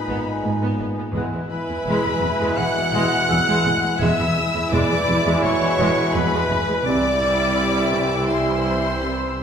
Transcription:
Already playing: A#2 G#3 D#4 B4 D#5 G#5 B5
0.07 G#1 G#2 G#3 B3
0.43 G#1 G#2 B3
0.62 G#2 B3
0.79 G#1 G#2 B3
0.98 G#2 B3
1.13 E1 E2 B2 E3 G#3 E4 B4 E5 G#5
1.17 F#5 F#6
1.33 E2 G#3
1.49 E2 B4 B5
1.69 E2 G#3
1.85 E1 E2 G#3
2.05 E2 G#3
2.22 E1 E2 G#3
2.39 E2 G#3
2.57 E1 E2 E3 G#3 F#5 F#6
2.75 E2 G#3
2.93 E1 E2 E3 G#3
3.28 E1 E2 G#3 E6
3.47 E2 G#3
3.64 E1 E2 G#3
3.82 E2 G#3
3.99 E1 E2 B2 E3 G#3 E4 B4 E5 G#5 E6 G#6
4.19 E2 G#3
4.36 E2
4.54 E2 G#3
4.71 E1 E2 G#3 D5 D6
4.90 E2 G#3
5.06 E1 E2 G#3
5.25 E2 G#3
5.42 E1 E2 E3 G#3 C#5 C#6
5.60 E2 G#3
5.78 E1 E2 E3 G#3
6.14 E1 E2 G#3 B4 B5
6.32 E2 G#3
6.49 E1 E2 G#3
6.67 E2 G#3
6.84 C2 C3 E3 G3 E4 C5 D5 E5 G5 C6 D6 E6
7.21 C3
7.56 C3
7.93 C3
8.28 G3 C4 E4 C5 C6
8.65 C4
9.00 C3
9.36 C3

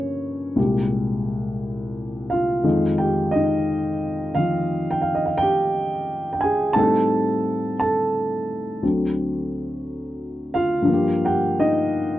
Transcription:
Already playing: G2 F3 A#3 C#4 C#5
0.56 C2 A#2 G#3 G4
2.30 F4 F5
2.64 F2 D#3 G#3 D#4
2.98 G4 G5
3.31 D#4 D#5
4.35 D#3 F3 F4 F5
4.91 G5
5.02 F5
5.15 D#5
5.26 F5
5.38 G5
5.42 G4
6.33 G5
6.41 G#4 G#5
6.73 A2 G3 C4 D#4 A5
6.78 A4
7.80 A4 A5
8.82 D2 D3 F#3 C4
10.54 F4 F5
10.82 G2 F3
10.89 A#3
10.93 G4
11.25 G4 F#5 G5
11.60 D#4 D#5

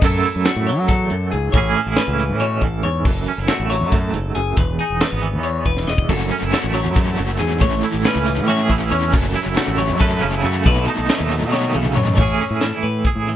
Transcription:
0.01 F#2 F#3 A3 E4 A4, kick, crash
0.06 A4
0.23 E4, closed hi-hat
0.36 F#2
0.45 A3 F#4, snare, closed hi-hat
0.56 A2
0.67 F#3 C#5, closed hi-hat
0.78 F#3
0.88 E2 A4, kick, snare, closed hi-hat
1.10 F#2, closed hi-hat
1.31 C#2 G#2 G#4, closed hi-hat
1.52 A1 A2 E3 C#5, kick, closed hi-hat
1.56 C#4 E4 G#4
1.75 C#4 A4, closed hi-hat
1.87 A1 E4
1.96 C#4 B4, snare, closed hi-hat
2.08 C#2
2.18 E3, snare, closed hi-hat
2.29 A2
2.40 B2 C#5, closed hi-hat
2.61 A1 A2 A4, kick, closed hi-hat
2.83 E2 G#2 C#5, closed hi-hat
3.05 F#1 F#2 A4, kick, crash
3.26 C#4, closed hi-hat
3.38 F#1 E4
3.47 A3 F#4, snare, closed hi-hat
3.60 A1
3.70 F#3 C#5, snare, closed hi-hat
3.81 F#2
3.92 A2 A4, kick, snare, closed hi-hat
4.14 F#1 G#2, closed hi-hat
4.35 F#1 F#2 G#4, closed hi-hat
4.57 E1 E2 B4, kick, closed hi-hat
4.79 D#4 G#4, closed hi-hat
4.90 E1
5.01 A3 B4, snare, closed hi-hat
5.11 G#1 B3
5.22 E3, closed hi-hat
5.34 E2
5.43 C#5, closed hi-hat
5.65 E1 B4, kick, closed hi-hat
5.77 snare
5.87 E1 E2 D#5, snare
5.98 kick
6.09 F#1 F#2 F#3 A3 C#4 F#4 A4, kick, crash
6.31 A3 C#4 F#4, closed hi-hat
6.43 F#1 E4
6.52 F#3 A3 C#4 F#4, snare, closed hi-hat
6.64 A1
6.74 F#3 A3 C#4 F#4 C#5, snare, closed hi-hat
6.85 F#2
6.95 E2 F#3 A3 C#4 F#4 A4, kick, closed hi-hat
7.17 F#1 F#2 A3 C#4 F#4, closed hi-hat
7.39 E2 G#2 F#3 A3 C#4 F#4 G#4, closed hi-hat
7.60 A1 A2 E3 A3 C#4 E4 C#5, kick, closed hi-hat
7.82 A3 C#4 E4 A4, closed hi-hat
7.94 A1
8.03 E3 A3 C#4 E4 B4, snare, closed hi-hat
8.16 C#2
8.25 E3 A3 C#4 E4, closed hi-hat
8.38 A2
8.47 A2 E3 A3 C#4 E4 F#4 C#5, closed hi-hat
8.60 G#4
8.69 A1 E3 A3 C#4 E4 A4, kick, closed hi-hat
8.90 E2 E3 A3 C#4 E4 C#5, closed hi-hat
9.13 F#1 F#2 C#3 F#3 A3 C#4 A4, kick, crash
9.35 F#3 A3 C#4 E4, closed hi-hat
9.46 F#1
9.56 C#3 F#3 A3 C#4 F#4, snare, closed hi-hat
9.68 A1
9.78 F#3 A3 C#4 C#5, closed hi-hat
9.90 F#2
9.99 F#2 C#3 F#3 A3 C#4 A4 B4, kick, closed hi-hat
10.21 F#1 C#3 F#3 A3 C#4, closed hi-hat
10.33 E4
10.43 F#2 C#3 F#3 A3 C#4 F#4, closed hi-hat
10.64 B1 B2 F#3 A3 D#4 B4, kick, closed hi-hat
10.86 F#3 A3 D#4 A4, closed hi-hat
10.99 B1
11.09 B2 F#3 A3 D#4 B4, snare, closed hi-hat
11.20 D#2
11.31 F#3 A3 D#4, closed hi-hat
11.42 B2
11.52 B2 D#3 F#3 A3 D#4 C#5, snare
11.74 B1 C#3 F#3 A3 D#4 A4, high tom
11.85 mid tom
11.95 F#2 B2 F#3 A3 D#4 C#5, mid tom
12.07 floor tom
12.17 A1 A2 E3 C#4 C#5, kick, crash
12.22 E4 G#4
12.40 C#4, snare, closed hi-hat
12.51 A2
12.61 E3 C#4 A4, snare, closed hi-hat
12.73 E4
12.83 A2 B4, closed hi-hat
13.05 G#4, kick, closed hi-hat
13.16 A2
13.27 E3, snare, closed hi-hat

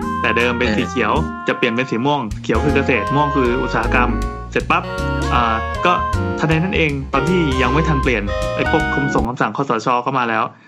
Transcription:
0.01 F2 C5, kick, open hi-hat
0.40 A#4, snare, closed hi-hat
0.64 G#4, kick
0.78 G4, open hi-hat
1.02 G#3 A#3 D#4 G4
1.16 F4, kick, crash
2.31 A#2, kick, ride
2.54 F3 A#3 C4 C#4 F4 G#4, kick, crash
2.68 F2, hi-hat pedal
2.93 G#3 C5
3.06 C#2, kick, ride
3.45 F#1 F#3 A#4, kick, ride
3.83 G#1 E3 A#3 C#4 E4 F#4 G#4, kick, hi-hat pedal, ride
4.08 C#3 F#4
4.21 A#1, kick, ride
4.59 B1, kick, ride
4.83 F#3 A#4
4.98 C#2 B3 C#4 D#4 F#4 A#4, kick, hi-hat pedal, ride
5.21 A#3 C#5, snare, ride
5.36 D#2
5.74 A#2 G#3 C5, kick, ride
5.99 kick
6.12 F#2 F3 G#3 C4 D4 F4 A#4, kick, hi-hat pedal, ride
6.37 F3 G#4, muted upright bass stroke
6.51 F2, kick, ride
6.75 kick
6.89 D#2, kick, ride
7.02 C2
7.13 A#1 G3 C4 D#4 F4 A#4
7.27 C#2, kick, hi-hat pedal, ride
7.51 G3 C5, kick, crash
7.65 C2 G3 C4 D#4 F4 A#4
8.03 G#1, kick, snare, ride
8.27 C4 D#5, kick
8.41 A#1, snare, hi-hat pedal, ride
8.64 G#3 C4 D#4 F#4 A#4 F#5, kick, ride
8.80 C2, kick, ride
9.04 G#3 C#4 D#4 F4 C#5
9.18 C#2, kick, ride

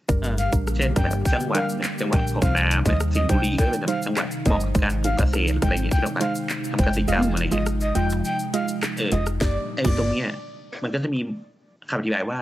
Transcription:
0.09 G1 D3 G3 A#3 D4 G4 A#4, kick, shaker
0.23 shaker
0.38 F5, closed hi-hat, shaker
0.52 A#1 G3 D4 A#4, kick, shaker
0.67 cross-stick, shaker
0.82 shaker
0.96 G1 G3 D4 A#4 G5, kick, cross-stick, closed hi-hat, shaker
1.11 shaker
1.25 G5, kick, shaker
1.40 shaker
1.54 G3 D4 A#4 F5, closed hi-hat, shaker
1.69 shaker
1.84 clap, shaker
1.98 shaker
2.12 A#1 G3 D4 A#4 G5, kick, closed hi-hat, shaker
2.27 shaker
2.42 C2 C3 D#3 G3 D#4 C5 F5, kick, shaker
2.57 shaker
2.71 closed hi-hat, shaker
2.85 D#2 G3 D#4 C5 D#5, kick, shaker
3.00 cross-stick, shaker
3.15 D#5, shaker
3.29 C2 G3 D#4 C5 G5, kick, closed hi-hat, shaker
3.44 shaker
3.58 G5, kick, shaker
3.73 shaker
3.87 G3 D#4 C5 F5, closed hi-hat, shaker
4.02 shaker
4.17 cross-stick, clap, shaker
4.31 shaker
4.45 G1 G3 D#4 C5 D#5, kick, closed hi-hat, high timbale, shaker
4.60 shaker
4.75 G#1 G#3 D#4 C5, kick, shaker
4.89 shaker
5.04 F5, closed hi-hat, shaker
5.18 C2 G#3 D#4 C5, kick, shaker
5.33 cross-stick, shaker
5.48 shaker
5.62 G#1 G#3 D#4 C5 G5, kick, cross-stick, closed hi-hat, shaker
5.77 shaker
5.91 G5, kick, shaker
6.06 shaker
6.20 G#3 D#4 C5 F5, closed hi-hat, shaker
6.35 shaker
6.50 clap, shaker
6.64 shaker
6.78 G1 G#3 D#4 C5 G5, kick, closed hi-hat, shaker
6.93 shaker
7.08 F1 F3 G#3 F4 D#5 F5, shaker
7.22 shaker
7.37 closed hi-hat, shaker
7.51 G#1 G#3 F4 D#5, shaker
7.66 cross-stick, shaker
7.81 D#5, shaker
7.95 F1 G#3 F4 D#5 G5, closed hi-hat, shaker
8.10 shaker
8.24 G5, shaker
8.39 shaker
8.53 G#3 F4 D#5 F5, closed hi-hat, shaker
8.68 shaker
8.83 cross-stick, clap, shaker
8.97 shaker
9.12 F1 G#3 F4 D#5, closed hi-hat, high timbale, shaker
9.26 cross-stick, shaker
9.40 G1 A#2 D3 G3 A#3 D4 G4 D5, kick, snare, shaker
9.84 G1 A#3 G4 D5, kick, crash, shaker

